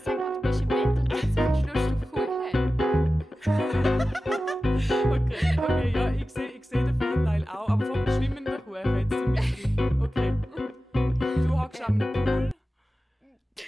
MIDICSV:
0, 0, Header, 1, 6, 480
1, 0, Start_track
1, 0, Tempo, 525394
1, 1603, Time_signature, 4, 2, 24, 8
1, 11432, End_track
2, 0, Start_track
2, 0, Title_t, "Trombone"
2, 0, Program_c, 0, 57
2, 58, Note_on_c, 0, 68, 93
2, 143, Note_off_c, 0, 68, 0
2, 156, Note_on_c, 0, 66, 107
2, 352, Note_off_c, 0, 66, 0
2, 637, Note_on_c, 0, 68, 112
2, 832, Note_off_c, 0, 68, 0
2, 1256, Note_on_c, 0, 63, 97
2, 1449, Note_off_c, 0, 63, 0
2, 1971, Note_on_c, 0, 68, 98
2, 2058, Note_off_c, 0, 68, 0
2, 2075, Note_on_c, 0, 66, 103
2, 2270, Note_off_c, 0, 66, 0
2, 2554, Note_on_c, 0, 68, 116
2, 2749, Note_off_c, 0, 68, 0
2, 3165, Note_on_c, 0, 63, 93
2, 3361, Note_off_c, 0, 63, 0
2, 3897, Note_on_c, 0, 68, 92
2, 3997, Note_on_c, 0, 66, 100
2, 4011, Note_off_c, 0, 68, 0
2, 4191, Note_off_c, 0, 66, 0
2, 4481, Note_on_c, 0, 68, 111
2, 4673, Note_off_c, 0, 68, 0
2, 5094, Note_on_c, 0, 63, 101
2, 5287, Note_off_c, 0, 63, 0
2, 11432, End_track
3, 0, Start_track
3, 0, Title_t, "Hollow-body jazz guitar"
3, 0, Program_c, 1, 26
3, 56, Note_on_c, 1, 72, 60
3, 65, Note_on_c, 1, 66, 54
3, 72, Note_on_c, 1, 60, 47
3, 155, Note_off_c, 1, 72, 0
3, 160, Note_off_c, 1, 60, 0
3, 160, Note_off_c, 1, 66, 0
3, 397, Note_on_c, 1, 60, 66
3, 408, Note_on_c, 1, 66, 64
3, 416, Note_on_c, 1, 71, 78
3, 523, Note_off_c, 1, 71, 0
3, 525, Note_off_c, 1, 60, 0
3, 530, Note_off_c, 1, 66, 0
3, 639, Note_on_c, 1, 60, 83
3, 647, Note_on_c, 1, 66, 82
3, 653, Note_on_c, 1, 71, 87
3, 795, Note_off_c, 1, 60, 0
3, 799, Note_off_c, 1, 66, 0
3, 802, Note_off_c, 1, 71, 0
3, 1012, Note_on_c, 1, 71, 61
3, 1023, Note_on_c, 1, 66, 56
3, 1031, Note_on_c, 1, 60, 48
3, 1110, Note_off_c, 1, 60, 0
3, 1113, Note_off_c, 1, 71, 0
3, 1118, Note_off_c, 1, 66, 0
3, 1253, Note_on_c, 1, 71, 85
3, 1261, Note_on_c, 1, 66, 75
3, 1270, Note_on_c, 1, 60, 69
3, 1347, Note_off_c, 1, 60, 0
3, 1353, Note_off_c, 1, 66, 0
3, 1358, Note_off_c, 1, 71, 0
3, 1595, Note_on_c, 1, 60, 84
3, 1604, Note_on_c, 1, 66, 85
3, 1608, Note_on_c, 1, 71, 101
3, 1725, Note_off_c, 1, 71, 0
3, 1733, Note_off_c, 1, 66, 0
3, 1752, Note_off_c, 1, 60, 0
3, 1976, Note_on_c, 1, 71, 67
3, 1983, Note_on_c, 1, 66, 62
3, 1991, Note_on_c, 1, 60, 48
3, 2064, Note_off_c, 1, 60, 0
3, 2070, Note_off_c, 1, 66, 0
3, 2074, Note_off_c, 1, 71, 0
3, 2317, Note_on_c, 1, 60, 79
3, 2325, Note_on_c, 1, 66, 79
3, 2334, Note_on_c, 1, 71, 82
3, 2437, Note_off_c, 1, 71, 0
3, 2444, Note_off_c, 1, 60, 0
3, 2448, Note_off_c, 1, 66, 0
3, 2549, Note_on_c, 1, 60, 85
3, 2558, Note_on_c, 1, 66, 86
3, 2565, Note_on_c, 1, 71, 88
3, 2779, Note_off_c, 1, 60, 0
3, 2783, Note_off_c, 1, 66, 0
3, 2787, Note_off_c, 1, 71, 0
3, 3270, Note_on_c, 1, 60, 54
3, 3280, Note_on_c, 1, 66, 62
3, 3288, Note_on_c, 1, 71, 69
3, 3397, Note_off_c, 1, 71, 0
3, 3399, Note_off_c, 1, 60, 0
3, 3404, Note_off_c, 1, 66, 0
3, 3408, Note_on_c, 1, 71, 61
3, 3418, Note_on_c, 1, 66, 54
3, 3426, Note_on_c, 1, 60, 47
3, 3500, Note_off_c, 1, 60, 0
3, 3508, Note_off_c, 1, 66, 0
3, 3509, Note_off_c, 1, 71, 0
3, 3511, Note_on_c, 1, 60, 81
3, 3519, Note_on_c, 1, 66, 94
3, 3527, Note_on_c, 1, 72, 95
3, 3646, Note_off_c, 1, 72, 0
3, 3650, Note_off_c, 1, 66, 0
3, 3669, Note_off_c, 1, 60, 0
3, 3889, Note_on_c, 1, 72, 58
3, 3901, Note_on_c, 1, 66, 53
3, 3908, Note_on_c, 1, 60, 52
3, 3984, Note_off_c, 1, 60, 0
3, 3990, Note_off_c, 1, 72, 0
3, 3992, Note_off_c, 1, 66, 0
3, 4238, Note_on_c, 1, 60, 67
3, 4244, Note_on_c, 1, 66, 64
3, 4252, Note_on_c, 1, 71, 67
3, 4360, Note_off_c, 1, 71, 0
3, 4363, Note_off_c, 1, 60, 0
3, 4366, Note_off_c, 1, 66, 0
3, 4471, Note_on_c, 1, 60, 74
3, 4481, Note_on_c, 1, 66, 78
3, 4489, Note_on_c, 1, 71, 94
3, 4699, Note_off_c, 1, 60, 0
3, 4704, Note_off_c, 1, 66, 0
3, 4708, Note_off_c, 1, 71, 0
3, 5194, Note_on_c, 1, 60, 64
3, 5202, Note_on_c, 1, 66, 78
3, 5210, Note_on_c, 1, 71, 70
3, 5316, Note_off_c, 1, 71, 0
3, 5325, Note_off_c, 1, 66, 0
3, 5351, Note_off_c, 1, 60, 0
3, 5429, Note_on_c, 1, 60, 74
3, 5437, Note_on_c, 1, 66, 71
3, 5447, Note_on_c, 1, 71, 80
3, 5556, Note_off_c, 1, 71, 0
3, 5568, Note_off_c, 1, 66, 0
3, 5589, Note_off_c, 1, 60, 0
3, 5808, Note_on_c, 1, 71, 54
3, 5816, Note_on_c, 1, 66, 44
3, 5822, Note_on_c, 1, 60, 45
3, 5910, Note_off_c, 1, 71, 0
3, 5911, Note_off_c, 1, 60, 0
3, 5914, Note_off_c, 1, 66, 0
3, 6155, Note_on_c, 1, 60, 53
3, 6163, Note_on_c, 1, 66, 51
3, 6173, Note_on_c, 1, 71, 60
3, 6283, Note_off_c, 1, 60, 0
3, 6286, Note_off_c, 1, 71, 0
3, 6287, Note_off_c, 1, 66, 0
3, 6398, Note_on_c, 1, 60, 61
3, 6407, Note_on_c, 1, 66, 74
3, 6415, Note_on_c, 1, 71, 73
3, 6624, Note_off_c, 1, 60, 0
3, 6628, Note_off_c, 1, 66, 0
3, 6632, Note_off_c, 1, 71, 0
3, 7122, Note_on_c, 1, 60, 47
3, 7132, Note_on_c, 1, 66, 50
3, 7139, Note_on_c, 1, 71, 50
3, 7245, Note_off_c, 1, 71, 0
3, 7248, Note_off_c, 1, 60, 0
3, 7252, Note_off_c, 1, 66, 0
3, 7256, Note_on_c, 1, 71, 52
3, 7266, Note_on_c, 1, 66, 49
3, 7275, Note_on_c, 1, 60, 46
3, 7353, Note_off_c, 1, 60, 0
3, 7355, Note_off_c, 1, 71, 0
3, 7360, Note_off_c, 1, 66, 0
3, 7364, Note_on_c, 1, 60, 70
3, 7373, Note_on_c, 1, 66, 75
3, 7378, Note_on_c, 1, 72, 83
3, 7492, Note_off_c, 1, 72, 0
3, 7495, Note_off_c, 1, 66, 0
3, 7518, Note_off_c, 1, 60, 0
3, 7728, Note_on_c, 1, 72, 60
3, 7738, Note_on_c, 1, 66, 56
3, 7745, Note_on_c, 1, 60, 47
3, 7827, Note_off_c, 1, 60, 0
3, 7832, Note_off_c, 1, 66, 0
3, 7832, Note_off_c, 1, 72, 0
3, 8079, Note_on_c, 1, 60, 58
3, 8088, Note_on_c, 1, 66, 57
3, 8096, Note_on_c, 1, 71, 60
3, 8207, Note_off_c, 1, 60, 0
3, 8209, Note_off_c, 1, 71, 0
3, 8212, Note_off_c, 1, 66, 0
3, 8321, Note_on_c, 1, 60, 67
3, 8328, Note_on_c, 1, 66, 83
3, 8337, Note_on_c, 1, 71, 77
3, 8547, Note_off_c, 1, 60, 0
3, 8551, Note_off_c, 1, 66, 0
3, 8555, Note_off_c, 1, 71, 0
3, 8936, Note_on_c, 1, 71, 78
3, 8944, Note_on_c, 1, 66, 72
3, 8955, Note_on_c, 1, 60, 64
3, 9035, Note_off_c, 1, 60, 0
3, 9039, Note_off_c, 1, 66, 0
3, 9047, Note_off_c, 1, 71, 0
3, 9281, Note_on_c, 1, 60, 71
3, 9292, Note_on_c, 1, 66, 86
3, 9301, Note_on_c, 1, 71, 85
3, 9406, Note_off_c, 1, 71, 0
3, 9419, Note_off_c, 1, 66, 0
3, 9438, Note_off_c, 1, 60, 0
3, 9658, Note_on_c, 1, 71, 58
3, 9668, Note_on_c, 1, 66, 43
3, 9677, Note_on_c, 1, 60, 50
3, 9748, Note_off_c, 1, 60, 0
3, 9756, Note_off_c, 1, 66, 0
3, 9758, Note_off_c, 1, 71, 0
3, 9999, Note_on_c, 1, 60, 64
3, 10013, Note_on_c, 1, 66, 66
3, 10019, Note_on_c, 1, 71, 68
3, 10128, Note_off_c, 1, 60, 0
3, 10130, Note_off_c, 1, 71, 0
3, 10135, Note_off_c, 1, 66, 0
3, 10238, Note_on_c, 1, 60, 73
3, 10249, Note_on_c, 1, 66, 73
3, 10254, Note_on_c, 1, 71, 81
3, 10467, Note_off_c, 1, 60, 0
3, 10472, Note_off_c, 1, 66, 0
3, 10475, Note_off_c, 1, 71, 0
3, 10962, Note_on_c, 1, 60, 54
3, 10971, Note_on_c, 1, 66, 55
3, 10981, Note_on_c, 1, 71, 63
3, 11084, Note_off_c, 1, 71, 0
3, 11090, Note_off_c, 1, 60, 0
3, 11091, Note_off_c, 1, 66, 0
3, 11095, Note_on_c, 1, 71, 69
3, 11102, Note_on_c, 1, 66, 58
3, 11112, Note_on_c, 1, 60, 46
3, 11187, Note_off_c, 1, 60, 0
3, 11197, Note_off_c, 1, 66, 0
3, 11197, Note_off_c, 1, 71, 0
3, 11198, Note_on_c, 1, 60, 74
3, 11208, Note_on_c, 1, 66, 84
3, 11215, Note_on_c, 1, 72, 89
3, 11332, Note_off_c, 1, 72, 0
3, 11337, Note_off_c, 1, 66, 0
3, 11357, Note_off_c, 1, 60, 0
3, 11432, End_track
4, 0, Start_track
4, 0, Title_t, "Fingered electric bass"
4, 0, Program_c, 2, 33
4, 401, Note_on_c, 2, 32, 87
4, 609, Note_off_c, 2, 32, 0
4, 776, Note_on_c, 2, 35, 85
4, 983, Note_off_c, 2, 35, 0
4, 1119, Note_on_c, 2, 32, 88
4, 1327, Note_off_c, 2, 32, 0
4, 1356, Note_on_c, 2, 36, 98
4, 1475, Note_off_c, 2, 36, 0
4, 1599, Note_on_c, 2, 32, 96
4, 1807, Note_off_c, 2, 32, 0
4, 2317, Note_on_c, 2, 35, 76
4, 2526, Note_off_c, 2, 35, 0
4, 2684, Note_on_c, 2, 39, 87
4, 2896, Note_off_c, 2, 39, 0
4, 3168, Note_on_c, 2, 44, 78
4, 3262, Note_off_c, 2, 44, 0
4, 3408, Note_on_c, 2, 30, 90
4, 3517, Note_off_c, 2, 30, 0
4, 3517, Note_on_c, 2, 32, 97
4, 3725, Note_off_c, 2, 32, 0
4, 4234, Note_on_c, 2, 32, 91
4, 4443, Note_off_c, 2, 32, 0
4, 4609, Note_on_c, 2, 35, 83
4, 4819, Note_off_c, 2, 35, 0
4, 4953, Note_on_c, 2, 39, 94
4, 5072, Note_off_c, 2, 39, 0
4, 5195, Note_on_c, 2, 29, 91
4, 5313, Note_off_c, 2, 29, 0
4, 5332, Note_on_c, 2, 30, 88
4, 5425, Note_off_c, 2, 30, 0
4, 5440, Note_on_c, 2, 32, 86
4, 5647, Note_off_c, 2, 32, 0
4, 6165, Note_on_c, 2, 35, 67
4, 6371, Note_off_c, 2, 35, 0
4, 6540, Note_on_c, 2, 39, 65
4, 6746, Note_off_c, 2, 39, 0
4, 7019, Note_on_c, 2, 44, 79
4, 7110, Note_off_c, 2, 44, 0
4, 7259, Note_on_c, 2, 30, 77
4, 7350, Note_off_c, 2, 30, 0
4, 7364, Note_on_c, 2, 32, 84
4, 7571, Note_off_c, 2, 32, 0
4, 8091, Note_on_c, 2, 32, 75
4, 8296, Note_off_c, 2, 32, 0
4, 8466, Note_on_c, 2, 35, 81
4, 8671, Note_off_c, 2, 35, 0
4, 8813, Note_on_c, 2, 32, 84
4, 9018, Note_off_c, 2, 32, 0
4, 9053, Note_on_c, 2, 36, 89
4, 9167, Note_off_c, 2, 36, 0
4, 9290, Note_on_c, 2, 32, 85
4, 9496, Note_off_c, 2, 32, 0
4, 10006, Note_on_c, 2, 35, 71
4, 10214, Note_off_c, 2, 35, 0
4, 10382, Note_on_c, 2, 39, 76
4, 10589, Note_off_c, 2, 39, 0
4, 10860, Note_on_c, 2, 44, 84
4, 10952, Note_off_c, 2, 44, 0
4, 11101, Note_on_c, 2, 30, 90
4, 11208, Note_off_c, 2, 30, 0
4, 11208, Note_on_c, 2, 32, 85
4, 11415, Note_off_c, 2, 32, 0
4, 11432, End_track
5, 0, Start_track
5, 0, Title_t, "Muted fingered electric bass strokes"
5, 60, Note_on_c, 9, 29, 46
5, 152, Note_off_c, 9, 29, 0
5, 643, Note_on_c, 9, 29, 49
5, 735, Note_off_c, 9, 29, 0
5, 1976, Note_on_c, 9, 29, 51
5, 2067, Note_off_c, 9, 29, 0
5, 3891, Note_on_c, 9, 29, 44
5, 3982, Note_off_c, 9, 29, 0
5, 5817, Note_on_c, 9, 29, 46
5, 5908, Note_off_c, 9, 29, 0
5, 7742, Note_on_c, 9, 29, 41
5, 7834, Note_off_c, 9, 29, 0
5, 9666, Note_on_c, 9, 29, 41
5, 9757, Note_off_c, 9, 29, 0
5, 10253, Note_on_c, 9, 29, 43
5, 10344, Note_off_c, 9, 29, 0
5, 11432, End_track
6, 0, Start_track
6, 0, Title_t, "Muted hollow-body jazz guitar strokes"
6, 170, Note_on_c, 9, 29, 46
6, 262, Note_off_c, 9, 29, 0
6, 534, Note_on_c, 9, 29, 49
6, 625, Note_off_c, 9, 29, 0
6, 875, Note_on_c, 9, 29, 39
6, 967, Note_off_c, 9, 29, 0
6, 1121, Note_on_c, 9, 29, 43
6, 1212, Note_off_c, 9, 29, 0
6, 1358, Note_on_c, 9, 29, 37
6, 1449, Note_off_c, 9, 29, 0
6, 1496, Note_on_c, 9, 29, 51
6, 1587, Note_off_c, 9, 29, 0
6, 1736, Note_on_c, 9, 29, 47
6, 1827, Note_off_c, 9, 29, 0
6, 1842, Note_on_c, 9, 29, 47
6, 1934, Note_off_c, 9, 29, 0
6, 2075, Note_on_c, 9, 29, 34
6, 2166, Note_off_c, 9, 29, 0
6, 2448, Note_on_c, 9, 29, 54
6, 2540, Note_off_c, 9, 29, 0
6, 2791, Note_on_c, 9, 29, 37
6, 2882, Note_off_c, 9, 29, 0
6, 2928, Note_on_c, 9, 29, 49
6, 3019, Note_off_c, 9, 29, 0
6, 3031, Note_on_c, 9, 29, 49
6, 3122, Note_off_c, 9, 29, 0
6, 3165, Note_on_c, 9, 29, 48
6, 3257, Note_off_c, 9, 29, 0
6, 3650, Note_on_c, 9, 29, 37
6, 3741, Note_off_c, 9, 29, 0
6, 3761, Note_on_c, 9, 29, 45
6, 3853, Note_off_c, 9, 29, 0
6, 3995, Note_on_c, 9, 29, 34
6, 4086, Note_off_c, 9, 29, 0
6, 4370, Note_on_c, 9, 29, 43
6, 4462, Note_off_c, 9, 29, 0
6, 4713, Note_on_c, 9, 29, 45
6, 4804, Note_off_c, 9, 29, 0
6, 4851, Note_on_c, 9, 29, 40
6, 4943, Note_off_c, 9, 29, 0
6, 5093, Note_on_c, 9, 29, 46
6, 5185, Note_off_c, 9, 29, 0
6, 5327, Note_on_c, 9, 29, 43
6, 5418, Note_off_c, 9, 29, 0
6, 5566, Note_on_c, 9, 29, 33
6, 5658, Note_off_c, 9, 29, 0
6, 5673, Note_on_c, 9, 29, 34
6, 5764, Note_off_c, 9, 29, 0
6, 5922, Note_on_c, 9, 29, 34
6, 6013, Note_off_c, 9, 29, 0
6, 6297, Note_on_c, 9, 29, 34
6, 6389, Note_off_c, 9, 29, 0
6, 6638, Note_on_c, 9, 29, 36
6, 6730, Note_off_c, 9, 29, 0
6, 6779, Note_on_c, 9, 29, 39
6, 6870, Note_off_c, 9, 29, 0
6, 6885, Note_on_c, 9, 29, 38
6, 6976, Note_off_c, 9, 29, 0
6, 7016, Note_on_c, 9, 29, 39
6, 7107, Note_off_c, 9, 29, 0
6, 7496, Note_on_c, 9, 29, 45
6, 7587, Note_off_c, 9, 29, 0
6, 7594, Note_on_c, 9, 29, 34
6, 7685, Note_off_c, 9, 29, 0
6, 7838, Note_on_c, 9, 29, 38
6, 7930, Note_off_c, 9, 29, 0
6, 8220, Note_on_c, 9, 29, 44
6, 8312, Note_off_c, 9, 29, 0
6, 8557, Note_on_c, 9, 29, 38
6, 8648, Note_off_c, 9, 29, 0
6, 8702, Note_on_c, 9, 29, 36
6, 8794, Note_off_c, 9, 29, 0
6, 8805, Note_on_c, 9, 29, 44
6, 8897, Note_off_c, 9, 29, 0
6, 9046, Note_on_c, 9, 29, 27
6, 9137, Note_off_c, 9, 29, 0
6, 9174, Note_on_c, 9, 29, 41
6, 9266, Note_off_c, 9, 29, 0
6, 9417, Note_on_c, 9, 29, 34
6, 9508, Note_off_c, 9, 29, 0
6, 9527, Note_on_c, 9, 29, 46
6, 9619, Note_off_c, 9, 29, 0
6, 9759, Note_on_c, 9, 29, 33
6, 9851, Note_off_c, 9, 29, 0
6, 10141, Note_on_c, 9, 29, 44
6, 10233, Note_off_c, 9, 29, 0
6, 10486, Note_on_c, 9, 29, 35
6, 10577, Note_off_c, 9, 29, 0
6, 10621, Note_on_c, 9, 29, 50
6, 10712, Note_off_c, 9, 29, 0
6, 10724, Note_on_c, 9, 29, 44
6, 10815, Note_off_c, 9, 29, 0
6, 10859, Note_on_c, 9, 29, 49
6, 10950, Note_off_c, 9, 29, 0
6, 11336, Note_on_c, 9, 29, 37
6, 11427, Note_off_c, 9, 29, 0
6, 11432, End_track
0, 0, End_of_file